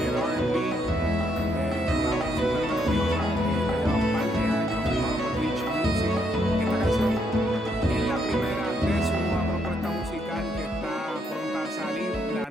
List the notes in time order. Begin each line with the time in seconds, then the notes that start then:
Already playing: B2 D#5
0.04 B3 D#4 F#4 C#5
0.13 C#5
0.21 B3 D#4 F#4 C#5 D#5, bodhran
0.37 B2 B3 D#4 F#4 B4 C#5, bodhran
0.54 B3 D#4 F#4 C#5, bodhran
0.71 B3 D#4 F#4 C#5 D#5, bodhran
0.88 E2 E3 G#3 B3 E4 E5, bodhran
1.05 E3 G#3 B3 E4
1.21 E3 G#3 B3 E4, bodhran
1.37 E2 E3 G#3 B3 E4, bodhran
1.54 E3 G#3 B3 E4, bodhran
1.70 E3 G#3 B3 E4 E5, bodhran
1.87 B2 B3 D#4 F#4 B4 D#5, bodhran
2.03 B3 D#4 F#4 B4
2.12 C#5
2.20 B3 D#4 F#4 B4 D#5, bodhran
2.36 B2 B3 D#4 F#4 B4, bodhran
2.53 B3 D#4 F#4 B4, bodhran
2.62 A4
2.69 B3 D#4 F#4 B4 C#5
2.86 E2 E3 G#3 B3 E4 B4, bodhran
3.04 E3 G#3 B3 E4
3.11 A4
3.20 E3 G#3 B3 E4 G#4, bodhran
3.35 E2 E3 G#3 B3 E4 B4, bodhran
3.52 E3 G#3 B3 E4, bodhran
3.68 E3 G#3 B3 E4, bodhran
3.85 A2 E3 A3 C#4 E4 A4, bodhran
4.01 E3 A3 C#4 E4 B4
4.17 E3 A3 C#4 E4 C#5, bodhran
4.34 A2 E3 A3 C#4 E4 E5, bodhran
4.51 E3 A3 C#4 E4 F#5, bodhran
4.66 E3 A3 C#4 E4 E5, bodhran
4.83 B2 B3 D#4 F#4 B4 D#5, bodhran
5.00 B3 D#4 F#4 B4 D#5
5.16 B3 D#4 F#4 B4 C#5
5.33 B2 B3 D#4 F#4 B4, bodhran
5.45 B4
5.49 B3 D#4 F#4 B4, bodhran
5.57 B4
5.66 B3 D#4 F#4 B4 E5, bodhran
5.83 F#2 F#3 A3 C#4 A4 D#5, bodhran
5.99 F#3 A3 C#4 A4
6.08 C#5
6.15 F#3 A3 C#4 A4 D#5, bodhran
6.32 F#2 F#3 A3 C#4 A4 B4, bodhran
6.49 F#3 A3 C#4 A4, bodhran
6.59 A4
6.66 F#3 A3 C#4 A4 C#5, bodhran
6.83 A2 A3 B3 E4 A4 B4, bodhran
6.99 A3 B3 E4 A4
7.07 A4
7.15 A3 B3 E4 G#4 A4, bodhran
7.32 A2 A3 B3 E4 A4 B4, bodhran
7.48 A3 B3 E4 A4, bodhran
7.65 A3 B3 E4 A4 E5, bodhran
7.81 B2 B3 D#4 F#4 C#5 D#5, bodhran
7.99 B3 D#4 F#4 C#5
8.07 C#5
8.15 B3 D#4 F#4 C#5 D#5, bodhran
8.31 B2 B3 D#4 F#4 B4 C#5, bodhran
8.48 B3 D#4 F#4 C#5, bodhran
8.64 B3 D#4 F#4 C#5 D#5, bodhran
8.81 E2 E3 G#3 B3 E4 E5, bodhran
8.98 E3 G#3 B3 E4
9.15 E3 G#3 B3 E4, bodhran
9.31 E2 E3 G#3 B3 E4, bodhran
9.48 E3 G#3 B3 E4, bodhran
9.64 E3 G#3 B3 E4, bodhran
9.81 E3 G#3 B3 E4 G#4
9.97 E3 G#3 B3 E4
10.07 B4
10.13 E3 G#3 B3 E4 B4
10.31 E3 G#3 B3 E4 C#5
10.47 E3 G#3 B3 E4
10.58 D#5
10.64 E3 G#3 B3 E4 E5
10.81 B3 D#4 F#4 B4 C#5
10.98 B3 D#4 F#4 B4
11.08 B4
11.14 B3 D#4 F#4 B4 D#5
11.31 B3 D#4 F#4 B4 C#5
11.47 B3 D#4 F#4 B4
11.63 B3 D#4 F#4 B4 D#5
11.80 F#3 A3 C#4 A4 C#5
11.97 F#3 A3 C#4 A4 C#5
12.13 F#3 A3 C#4 A4 E5
12.29 F#3 A3 C#4 A4 C#5